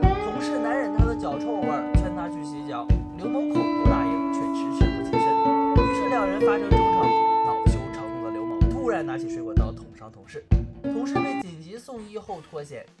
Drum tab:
BD |o--o--o--o--|o--o--o--o--|o--o--o--o--|